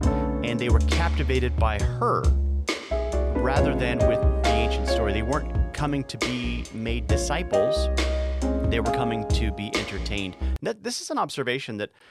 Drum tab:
HH |x---xxxxx---x---x---x---x---x---|x---x---x---x---x---x---x---x---|x---x---x---x---x---x---x---x---|
SD |--------o---------------o-------|--------o---------------o-------|--------o---------------o-------|
BD |o-----o-------o-o---o-----------|o---o-o-----------o-------------|o-------------o-----o-----------|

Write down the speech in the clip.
and they were captivated by her rather than with the ancient story. They weren't coming to be made disciples. They were coming to be entertained. That, this is an observation that,